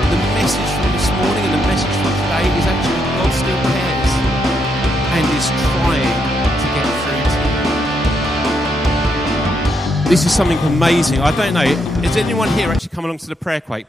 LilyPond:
<<
  \new Staff \with { instrumentName = "Overdriven electric guitar" } { \clef bass \time 4/4 \key d \mixolydian \tempo 4 = 150 <g, d g>8 <g, d g>8 <g, d g>8 <g, d g>8 <g, d g>8 <g, d g>8 <g, d g>8 <g, d g>8 | <g, d g>8 <g, d g>8 <g, d g>8 <g, d g>8 <g, d g>8 <g, d g>8 <e, b, e>8 <e, b, e>8 | <c g c'>8 <c g c'>8 <c g c'>8 <c g c'>8 <c g c'>8 <c g c'>8 <c g c'>8 <c g c'>8 | <c g c'>8 <c g c'>8 <c g c'>8 <c g c'>8 <c g c'>8 <c g c'>8 <c g c'>8 <c g c'>8 |
<d a d'>8 <d a d'>8 <d a d'>8 <d a d'>8 <d a d'>8 <d a d'>8 <d a d'>8 <d a d'>8 | <d a d'>8 <d a d'>8 <d a d'>8 <d a d'>8 <d a d'>8 <d a d'>8 <d a d'>8 <d a d'>8 | \key f \lydian r1 | r1 | }
  \new Staff \with { instrumentName = "Overdriven electric guitar" } { \clef bass \time 4/4 \key d \mixolydian <g, d g>8 <g, d g>8 <g, d g>8 <g, d g>8 <g, d g>8 <g, d g>8 <g, d g>8 <g, d g>8 | <g, d g>8 <g, d g>8 <g, d g>8 <g, d g>8 <g, d g>8 <g, d g>8 <e, b, e>8 <e, b, e>8 | <c g c'>8 <c g c'>8 <c g c'>8 <c g c'>8 <c g c'>8 <c g c'>8 <c g c'>8 <c g c'>8 | <c g c'>8 <c g c'>8 <c g c'>8 <c g c'>8 <c g c'>8 <c g c'>8 <c g c'>8 <c g c'>8 |
<d a d'>8 <d a d'>8 <d a d'>8 <d a d'>8 <d a d'>8 <d a d'>8 <d a d'>8 <d a d'>8 | <d a d'>8 <d a d'>8 <d a d'>8 <d a d'>8 <d a d'>8 <d a d'>8 <d a d'>8 <d a d'>8 | \key f \lydian <g, d g>8 <g, d>8 <g, d>8 <g, d g>8 <f, c f>8 <f, c>8 <f, c f>8 <f, c>8 | <bes, f bes>8 <bes, f>8 <bes, f>8 <bes, f>8 <c g c'>8 <c g>8 <c g c'>8 <c g>8 | }
  \new Staff \with { instrumentName = "Picked electric bass" } { \clef bass \time 4/4 \key d \mixolydian g,,4 g,,4 g,,8 g,,8 g,,8 g,,8 | g,,8 g,,8 g,,8 g,,8 g,,8 fis,,8 e,,4 | c,4 c,4 c,8 c,8 c,8 c,8 | c,8 c,8 c,8 c,8 c,8 c,8 c,4 |
d,4 d,4 d,8 d,8 d,8 d,8 | d,8 d,8 d,8 d,8 d,8 d,8 fis,,4 | \key f \lydian g,,8 g,,8 d,8 e,,8 f,,8 f,,8 f,,8 a,,8 | bes,,8 bes,,8 bes,,8 bes,,8 c,8 g,8 c,8 fis,,8 | }
  \new DrumStaff \with { instrumentName = "Drums" } \drummode { \time 4/4 <cymc bd>8 cymc8 <cymc sn>8 cymc8 <cymc bd>8 <cymc bd>8 <cymc sn>8 cymc8 | <cymc bd>8 cymc8 <cymc sn>8 cymc8 <cymc bd>8 <cymc bd>8 <cymc sn>8 cymc8 | <cymc bd>8 cymc8 <cymc sn>8 cymc8 <cymc bd>8 <cymc bd>8 <cymc sn>8 cymc8 | <cymc bd>8 cymc8 <cymc sn>8 cymc8 <cymc bd>8 <cymc bd>8 <cymc sn>8 cymc8 |
<cymc bd>8 cymc8 <cymc sn>8 cymc8 <cymc bd>8 <cymc bd>8 <cymc sn>8 cymc8 | <cymc bd>8 cymc8 <cymc sn>8 cymc8 <cymc bd>8 <cymc bd>8 sn8 tomfh8 | <cymc bd>4 <hho sn>8. bd16 <hho bd>4 <hho sn>8. bd16 | <hho bd>4 <hho sn>8. bd16 <hho bd>4 <hho sn>8. bd16 | }
>>